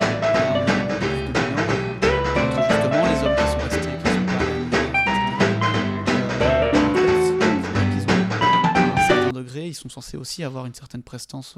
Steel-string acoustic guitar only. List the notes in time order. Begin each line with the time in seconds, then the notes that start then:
0.00 B2 G3 B3 D4 F#4
0.34 B2 G3 B3 D4 F#4
0.67 B2 G3 B3 D4 F#4
1.00 C#3 E3 A3 C#4 G4
1.34 C#3 E3 A3 C#4 G4
1.68 C#3 E3 A3 C#4 G4
2.02 C#3 E3 A3 C#4 G4
2.35 D3 A3 C4 F#4 A4
2.69 D3 A3 C4 F#4 A4
3.02 D3 A3 C4 F#4 A4
3.37 D3 A3 C4 F#4 A4
3.71 E3 B3 D4 G4
4.05 E3 B3 D4 G4
4.39 E3 B3 D4 G4
4.72 E3 B3 D4 G4
5.06 C3 G3 B3 E4 G4
5.40 C3 G3 B3 E4 G4
5.74 C3 G3 B3 E4 G4
6.06 C3 G3 B3 E4 G4
6.40 D3 A3 C4 F#4 A4
6.73 D3 A3 C4 F#4 A4
7.07 D3 A3 C4 F#4 A4
7.41 D3 A3 C4 F#4 A4
7.75 D3 F#3 B3 D4 G4
8.08 D3 F#3 B3 D4 G4
8.42 D3 F#3 B3 D4 G4
8.75 D3 F#3 B3 D4 G4
9.09 D3 F#3 B3 D4 G4